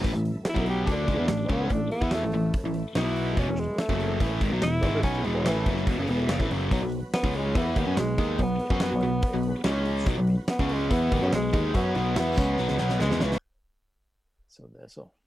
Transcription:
<<
  \new Staff \with { instrumentName = "Tenor saxophone" } { \time 4/4 \key b \mixolydian \tempo 4 = 143 r4 e'8 g'8 d'4. b8 | d'8 b8 a4 r4 e'4 | cis'8 gis8 a4 r4 e'4 | cis'8 gis8 e4 r2 |
r4 b8 gis8 b4 gis4 | b4 b2 r4 | r4 b8 gis8 b4 gis4 | b4 b2 gis8 e8 | }
  \new Staff \with { instrumentName = "Tonewheel organ" } { \time 4/4 \key b \mixolydian d''8 r2. r8 | r1 | r1 | r1 |
r1 | r1 | r1 | r1 | }
  \new Staff \with { instrumentName = "Tonewheel organ" } { \time 4/4 \key b \mixolydian <a e' e''>1~ | <a e' e''>2. <fis b b'>4 | <e b a'>1~ | <e b a'>1 |
<fis b b'>1~ | <fis b b'>2. <gis cis' cis''>4 | <fis b b'>1~ | <fis b b'>1 | }
  \new Staff \with { instrumentName = "Overdriven electric guitar" } { \clef bass \time 4/4 \key b \mixolydian <a, e>16 <a, e>8 r8 <b, fis b>8. <d a d'>8 <cis gis>16 <e b>16 <a, e>8 <cis gis cis'>8 | <a, e>8 r16 <e b e'>8 <a, e>16 <a, e>8 r16 <a, e>8 r16 <b, fis b>4 | <e, b,>16 <e, b,>8 r8 <fis, cis fis>8. <a, e a>8 <gis, dis>16 <b, fis>16 <e, b,>8 <gis, dis gis>8 | <b, fis b>8 <e, b, e>8 <a, e a>8 <fis, cis fis>8 <e, b,>16 <fis, cis>16 <e, b, e>8 <fis, cis>16 <a, e>16 <fis, cis fis>8 |
<b, fis>16 <b, fis>8 r8 <cis gis cis'>8. <e b e'>8 <dis ais>16 <fis cis'>16 <b, fis>8 <dis ais dis'>8 | <b, fis>8 r16 <fis cis' fis'>8 <b, fis>16 <b, fis>8 r16 <b, fis>8 r16 <cis gis cis'>4 | <b, fis>16 <b, fis>8 r8 <cis gis cis'>8. <e b e'>8 <dis ais>16 <fis cis'>16 <b, fis>8 <dis ais dis'>8 | <fis cis' fis'>8 <b, fis b>8 <e b e'>8 <cis gis cis'>8 <b, fis>16 <cis gis>16 <b, fis b>8 <cis gis>16 <e b>16 <cis gis cis'>8 | }
  \new Staff \with { instrumentName = "Picked electric bass" } { \clef bass \time 4/4 \key b \mixolydian a,,16 a,,8 r8 b,,8. d,8 cis,16 e,16 a,,8 cis,8 | a,,8 r16 e,8 a,,16 a,,8 r16 a,,8 r16 b,,4 | e,,16 e,,8 r8 fis,,8. a,,8 gis,,16 b,,16 e,,8 gis,,8 | b,,8 e,,8 a,,8 fis,,8 e,,16 fis,,16 e,,8 fis,,16 a,,16 fis,,8 |
b,,16 b,,8 r8 cis,8. e,8 dis,16 fis,16 b,,8 dis,8 | b,,8 r16 fis,8 b,,16 b,,8 r16 b,,8 r16 cis,4 | b,,16 b,,8 r8 cis,8. e,8 dis,16 fis,16 b,,8 dis,8 | fis,8 b,,8 e,8 cis,8 b,,16 cis,16 b,,8 cis,16 e,16 cis,8 | }
  \new DrumStaff \with { instrumentName = "Drums" } \drummode { \time 4/4 <hho bd>8 hho8 <hho sn>16 bd16 hho8 <hho bd>8 <hho bd>8 <hho sn>8 <hho bd>8 | <hho bd>8 hho16 bd16 <hho sn>8 hho8 <hho bd>8 hho8 <hho sn>8 hho8 | <hho bd>8 hho8 <hho sn>16 bd16 hho8 <hho bd>8 <hho bd>8 <hho sn>8 <hho bd>8 | <hho bd>8 hho8 <hho sn>8 <hho bd>16 sn16 <hho bd>8 hho8 <hho sn>16 bd16 hho8 |
<hho bd>8 hho8 <hho sn>16 bd16 hho8 <hho bd>8 <hho bd>8 <hho sn>8 <hho bd>8 | <hho bd>8 hho16 bd16 <hho sn>8 hho8 <hho bd>8 hho8 <hho sn>8 hho8 | <hho bd>8 hho8 <hho sn>16 bd16 hho8 <hho bd>8 <hho bd>8 <hho sn>8 <hho bd>8 | <hho bd>8 hho8 <hho sn>8 <hho bd>8 sn16 sn16 sn16 sn16 sn16 sn16 sn16 sn16 | }
>>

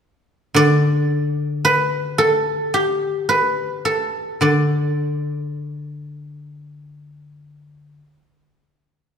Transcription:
<<
  \new Staff \with { instrumentName = "Guzheng" } { \time 4/4 \tempo 4 = 53 r8 d''4 b'8 a'8 g'8 b'8 a'8 | d''4 r2. | }
  \new Staff \with { instrumentName = "Guzheng" } { \clef bass \time 4/4 r8 d2. r8 | d2. r4 | }
>>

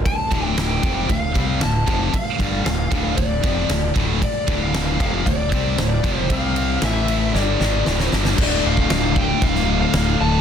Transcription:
<<
  \new Staff \with { instrumentName = "Lead electric guitar" } { \time 4/4 \key d \minor \tempo 4 = 115 a''4 g''4 f''4 a''4 | f''4 f''4 d''4. r8 | d''8. f''8. f''8 d''4 d''4 | f''4 e''4 d''4. r8 |
d''8 f''8 f''8 g''8 f''8. f''8. a''8 | }
  \new Staff \with { instrumentName = "Distorted electric guitar" } { \clef bass \time 4/4 \key d \minor r8 <d, a, d>4 <f, c f>8 <d, a,>8 <c g c'>8 <d, a,>8 <f, c f>8 | r8 <g, d g>8 <d, a,>8 <d, a, d>8 <d, a,>8 <f, c f>8 <d, a,>8 <d, a, d>8 | r8 <d, a, d>4 <f, c f>8 <d, a,>8 <c g c'>8 <d, a,>8 <f, c f>8 | <c g c'>4 <a, e a>4 <g, d g>8 <gis, ees gis>8 <d, a, d>8 <g, d g>8 |
<d, a, d>4. <d, a, d>2~ <d, a, d>8 | }
  \new Staff \with { instrumentName = "Overdriven electric guitar" } { \clef bass \time 4/4 \key d \minor r8 <d, a, d>4 <f, c f>8 <d, a,>8 <c g c'>8 <d, a,>8 <f, c f>8 | r8 <g, d g>8 <d, a,>8 <d, a, d>8 <d, a,>8 <f, c f>8 <d, a,>8 <d, a, d>8 | r8 <d, a, d>4 <f, c f>8 <d, a,>8 <c g c'>8 <d, a,>8 <f, c f>8 | <c g c'>4 <a, e a>4 <g, d g>8 <gis, ees gis>8 <d, a, d>8 <g, d g>8 |
<d, a, d>1 | }
  \new Staff \with { instrumentName = "Fingered electric bass" } { \clef bass \time 4/4 \key d \minor r8 d,,4 f,,8 d,,8 c,8 d,,8 f,,8 | r8 g,,8 d,,8 d,,8 d,,8 f,,8 d,,8 d,,8 | r8 d,,4 f,,8 d,,8 c,8 d,,8 f,,8 | c,4 a,,4 g,,8 gis,,8 d,,8 g,,8 |
d,,8 d,,8 d,,4 d,,4 d,,8 d,,8 | }
  \new DrumStaff \with { instrumentName = "Drums" } \drummode { \time 4/4 <bd cymr>8 <bd cymr>8 <cymr sn>8 <bd cymr>8 <bd cymr>8 <bd cymr>8 <cymr sn>8 <bd cymr>8 | <bd cymr>8 <bd cymr>8 <cymr sn>8 <bd cymr>8 <bd cymr>8 <bd cymr>8 <cymr sn>8 <bd cymr>8 | <bd cymr>8 <bd cymr>8 <cymr sn>8 <bd cymr>8 <bd cymr>8 <bd cymr>8 <cymr sn>8 <bd cymr>8 | <bd cymr>8 cymr8 <cymr sn>8 cymr8 sn8 sn8 sn16 sn16 sn16 sn16 |
<cymc bd>8. bd16 <cymc sn>8 bd8 <cymc bd>16 sn8. <cymc sn>4 | }
>>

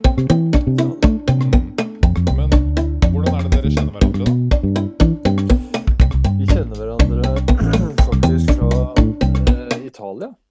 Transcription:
<<
  \new Staff \with { instrumentName = "Steel-string acoustic guitar" } { \time 4/4 \key g \mixolydian \tempo 4 = 121 c'8 c'8 d'8 e'8 d'8 c'8 b8 a8 | c'8 c'8 d'8 e'8 d'8 c'8 b8 a8 | b8 b8 d'8 e'8 d'8 c'8 b8 a8 | c'8 c'8 d'8 r8 d'8 c'8 b8 a8 |
c'8 c'8 d'8 e'8 d'8 c'8 b8 a8 | }
  \new Staff \with { instrumentName = "Fingered electric bass" } { \clef bass \time 4/4 \key g \mixolydian r16 c16 e8 r16 c8 r16 a16 r16 c8 r4 | f,16 f,16 c,8. d,8. f,4~ f,16 d,8 r16 | g,16 g,16 b,8 r16 g,8 r16 e16 r16 g,8 r4 | c,16 c,16 g,8. a,,8. c,4~ c,16 a,,8 r16 |
r16 c,16 e,8 r16 c,8 r16 a,16 r16 c,8 r4 | }
  \new DrumStaff \with { instrumentName = "Drums" } \drummode { \time 4/4 bd16 ss16 hh8 <bd ss>8 hh8 <bd ss>8 hh16 ss16 bd8 <hh ss>8 | bd16 ss16 hh8 <bd ss>8 hh8 <bd ss>8 hh16 ss16 bd8 <hh ss>8 | bd16 ss16 hh8 <bd ss>8 hh8 <bd ss>8 hh16 ss16 bd8 <hh ss>16 bd16 | bd16 ss16 hh8 <bd ss>8 hh8 <bd ss>8 hh16 ss16 bd8 <hh ss>8 |
bd16 ss16 hh8 <bd ss>8 hh8 <bd ss>8 hh16 ss16 bd8 <hh ss>8 | }
>>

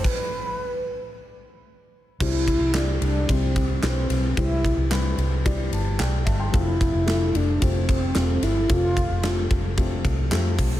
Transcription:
<<
  \new Staff \with { instrumentName = "Upright piano" } { \time 4/4 \key c \major \tempo 4 = 111 << { r1 | c4. r2 r8 | c4. r4 a''8 <d'' g''>8 <e'' a''>16 <g'' c'''>16~ | <g'' c'''>16 r2. r8. |
r1 | } \\ { r1 | <g c' e' g' c''>4 <g c' e' g' d''>4 <g c' e' g' c''>4 <g c' e' g' b' c''>4 | <g c' e' g' c''>4 <g c' e' g' b'>4 <g c' e' g' d''>4 r4 | <f a c' g' a'>4 <a c' f' g' a'>4 <a c' f' g' a'>4 <a c' f' g' a'>4 |
<a c' f' g' a'>4 <a c' f' g' a'>4 <a c' f' g' a'>4 <a c' f' g' a'>4 | } >> }
  \new Staff \with { instrumentName = "Soft synth lead" } { \time 4/4 \key c \major b'2. r4 | e'4. d'8 c'4 c'4 | e'4 r2. | e'4. d'8 c'4. e'8 |
f'2 r2 | }
  \new Staff \with { instrumentName = "Fingered electric bass" } { \clef bass \time 4/4 \key c \major r1 | c,8. c,8. c,8 c,4 b,,8 b,,8 | c,8. c,8. c,4 g,,8 b,,8 g,,8 | f,,8. f,,8. f,,8 f,,4 e,,8 g,,8 |
f,,8. f,,8. f,,4 c,8 f,8 b,,8 | }
  \new DrumStaff \with { instrumentName = "Drums" } \drummode { \time 4/4 <cymc bd>4 r4 r4 r4 | <cymc bd>8 <bd cymr>8 <hc cymr sn>8 cymr8 <bd cymr>8 <bd cymr>8 <hc cymr sn>8 <cymr sn>8 | <bd cymr>8 <bd cymr>8 <hc cymr sn>8 cymr8 <bd cymr>8 cymr8 <hc cymr sn>8 <bd cymr sn>8 | <bd cymr>8 <bd cymr>8 <hc cymr sn>8 cymr8 <bd cymr>8 <bd cymr>8 <hc cymr sn>8 <cymr sn>8 |
<bd cymr>8 <bd cymr>8 <hc cymr sn>8 <bd cymr>8 <bd cymr>8 <bd cymr>8 <hc cymr sn>8 <hho bd cymr>8 | }
>>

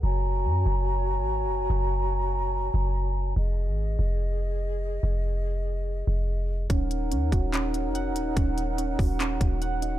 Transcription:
<<
  \new Staff \with { instrumentName = "Flute section" } { \time 4/4 \key ees \minor \tempo 4 = 144 <ges' des'' aes'' bes''>1~ | <ges' des'' aes'' bes''>1 | <aes' ees''>1~ | <aes' ees''>1 |
<ees' bes' des'' ges''>1~ | <ees' bes' des'' ges''>1 | }
  \new Staff \with { instrumentName = "Synth keys" } { \time 4/4 \key ees \minor r1 | r1 | r1 | r1 |
des'4 des'8 ges'8 des'4 ges''8 ees'8 | des'4 des'8 ges'8 des'4 ges''8 ees'8 | }
  \new Staff \with { instrumentName = "808-style bass" } { \clef bass \time 4/4 \key ees \minor ges,,4 ges,8 ges,,4~ ges,,16 aes,,8~ aes,,32 ges,,8~ ges,,32 | ges,,2~ ges,,8 ges,,4. | f,,8. aes,,8. f,,2~ f,,8 | f,,2~ f,,8 f,,4. |
ees,,4 ees,8 ees,,4~ ees,,16 f,,8~ f,,32 ees,,8~ ees,,32 | ees,,4. ees,,4 ees,,4. | }
  \new DrumStaff \with { instrumentName = "Drums" } \drummode { \time 4/4 r4 r4 r4 r4 | r4 r4 r4 r4 | r4 r4 r4 r4 | r4 r4 r4 r4 |
<hh bd>8 hh8 hh8 <hh bd>8 <hc hh>8 hh8 hh8 hh8 | <hh bd>8 hh8 hh8 <hho bd>8 <hc hh>8 <hh bd>8 hh8 hh8 | }
>>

